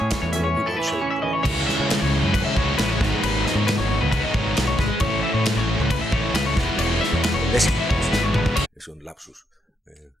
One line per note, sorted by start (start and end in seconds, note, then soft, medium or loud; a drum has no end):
0.00 1.42 A2 medium
0.00 0.11 A2 medium
0.00 0.34 C#4 medium
0.00 1.43 G#4 medium
0.00 0.21 C#5 medium
0.11 0.77 E3 medium
0.11 kick loud
0.11 snare loud
0.11 closed hi-hat medium
0.22 0.54 E2 medium
0.22 0.32 C#5 medium
0.33 0.55 C#4 medium
0.33 0.43 E5 medium
0.33 closed hi-hat medium
0.44 0.67 C#5 medium
0.56 0.67 C#4 medium
0.66 1.45 E4 medium
0.66 0.78 A4 medium
0.77 1.21 E3 medium
0.77 0.87 B4 medium
0.87 1.10 C#5 medium
1.01 1.43 C#4 medium
1.11 1.22 E5 medium
1.22 3.23 E3 medium
1.22 1.33 D#5 medium
1.33 1.42 C#5 medium
1.43 1.66 C#2 loud
1.43 2.55 C#3 loud
1.43 2.58 G#3 loud
1.43 2.56 C#4 loud
1.43 1.66 C#5 loud
1.43 kick loud
1.43 crash loud
1.43 crash medium
1.48 2.55 E4 loud
1.67 1.77 E5 medium
1.67 snare soft
1.77 2.00 C#3 medium
1.77 1.88 C#5 medium
1.88 2.00 B4 medium
1.88 snare loud
1.88 crash medium
2.00 2.22 C#2 medium
2.00 2.23 C#5 medium
2.23 2.44 F#2 medium
2.23 2.32 B4 medium
2.34 2.44 B4 medium
2.34 kick medium
2.34 crash medium
2.45 2.56 E5 medium
2.56 2.77 C#2 medium
2.56 2.78 C#3 medium
2.56 2.80 G#3 medium
2.56 2.78 C#4 medium
2.56 2.77 E4 medium
2.56 2.78 C#5 medium
2.56 kick medium
2.78 2.99 A1 medium
2.78 3.00 C#3 medium
2.78 3.03 G#3 medium
2.78 3.01 C#4 medium
2.78 2.89 B4 medium
2.78 snare loud
2.78 crash medium
2.82 3.01 E4 medium
2.89 3.00 C#5 medium
3.00 3.11 G#1 medium
3.00 4.10 G#2 medium
3.00 4.11 D#3 medium
3.00 4.13 G#3 medium
3.00 4.12 B3 loud
3.00 3.22 B4 medium
3.00 kick loud
3.00 snare soft
3.04 4.12 D#4 loud
3.23 3.44 G#1 loud
3.23 3.45 B4 medium
3.23 crash medium
3.45 3.55 D#5 medium
3.45 snare soft
3.55 3.76 G#2 medium
3.55 3.67 C#5 medium
3.67 3.77 B4 medium
3.67 snare loud
3.67 crash medium
3.78 4.00 G#1 loud
3.78 4.00 C#5 medium
4.01 4.22 C#2 loud
4.01 4.10 B4 medium
4.11 4.33 G#2 medium
4.11 4.33 D#3 medium
4.11 4.35 G#3 loud
4.11 4.34 B3 medium
4.11 4.23 B4 medium
4.11 kick medium
4.11 crash medium
4.16 4.33 D#4 medium
4.23 4.34 D#5 medium
4.34 4.55 G#1 loud
4.34 4.79 G#2 medium
4.34 4.79 D#3 medium
4.34 5.02 G#3 medium
4.34 4.78 B3 medium
4.34 4.77 D#4 medium
4.34 4.56 C#5 medium
4.34 kick medium
4.56 4.78 B1 loud
4.56 4.67 B4 medium
4.56 snare loud
4.56 crash medium
4.67 4.79 C#5 medium
4.79 4.89 G#1 medium
4.79 5.00 B4 medium
4.79 kick medium
4.79 snare soft
5.00 5.22 A1 loud
5.00 6.10 A2 loud
5.00 6.14 E3 loud
5.00 6.11 A3 loud
5.00 6.12 C#4 loud
5.00 6.11 E4 loud
5.00 5.22 C#5 medium
5.00 kick loud
5.00 crash medium
5.23 5.33 E5 medium
5.33 5.55 A2 medium
5.33 5.45 C#5 medium
5.45 5.57 B4 medium
5.45 snare loud
5.45 crash medium
5.56 5.77 A1 medium
5.56 5.80 C#5 medium
5.79 6.00 C#2 medium
5.79 5.90 B4 medium
5.90 6.01 B4 medium
5.90 kick medium
5.90 crash medium
6.01 6.12 E5 medium
6.12 6.33 A1 medium
6.12 6.33 A2 medium
6.12 6.34 E3 medium
6.12 6.34 A3 medium
6.12 6.36 C#4 medium
6.12 6.37 E4 medium
6.12 6.34 C#5 medium
6.12 kick loud
6.33 6.55 C#2 medium
6.33 6.55 A2 medium
6.33 6.55 E3 medium
6.33 6.56 A3 medium
6.33 6.58 C#4 medium
6.33 6.46 B4 medium
6.33 snare loud
6.33 crash medium
6.38 6.59 E4 medium
6.46 6.57 C#5 medium
6.55 6.67 E1 medium
6.55 7.65 E3 loud
6.55 7.67 G#3 loud
6.55 7.69 B3 loud
6.55 6.79 B4 medium
6.55 kick loud
6.55 snare soft
6.59 7.68 E4 loud
6.78 6.99 E1 loud
6.78 7.00 C#5 medium
6.78 crash medium
7.01 7.13 E5 medium
7.01 snare soft
7.13 7.33 E2 medium
7.13 7.23 C#5 medium
7.24 7.34 B4 medium
7.24 snare loud
7.24 crash medium
7.34 7.55 E1 loud
7.34 7.57 C#5 medium
7.56 7.77 G#1 loud
7.56 7.67 B4 medium
7.66 7.88 E3 medium
7.66 7.91 G#3 medium
7.66 7.89 B3 medium
7.66 7.79 B4 medium
7.66 kick medium
7.66 crash medium
7.71 7.87 E4 medium
7.80 7.89 E5 medium
7.89 8.11 E1 loud
7.89 8.34 E3 medium
7.89 8.56 G#3 medium
7.89 8.57 B3 medium
7.89 8.33 E4 medium
7.89 8.12 C#5 medium
7.89 kick loud
8.12 8.33 G#1 medium
8.12 8.23 B4 medium
8.12 snare medium
8.23 8.34 C#5 medium
8.34 8.46 G#1 medium
8.34 8.55 B4 medium
8.34 mid tom loud
8.46 kick medium
8.55 8.66 C#2 loud
8.55 8.66 C#3 loud
8.55 8.66 G#3 loud
8.55 8.66 C#4 loud
8.55 8.66 E4 loud
8.55 8.66 C#5 medium
8.55 kick medium
8.55 crash loud
8.55 crash medium